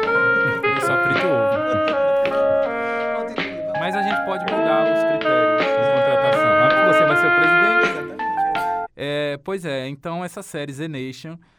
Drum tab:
HH |xxxxxx|xxxxxx|xxxxxx|xxxxxx|
SD |---o--|---o--|---o--|---o--|
BD |o-o--o|o----o|o-o--o|o-o--o|